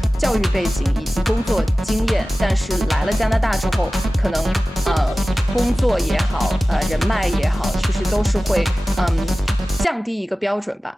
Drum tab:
RD |----------------|----------------|----------------|x---x---x---x---|
HH |xxoxxxoxxxoxxxox|xxoxxxoxxxoxxxox|xxoxxxoxxxoxxxox|xxoxxxoxxxoxxxox|
CP |----x-------x---|----x-------x---|----x-x-----x---|----x-------x---|
BD |o---o---o---o---|o---o---o---o---|o---o---o---o---|o---o---o---o---|

RD |x---x---x---x---|x---x---x---x---|
HH |xxoxxxoxxxoxxxox|xxoxxxoxxxoxxxox|
CP |----x-------x---|----x-------x---|
BD |o---o---o---o---|o---o---o---o---|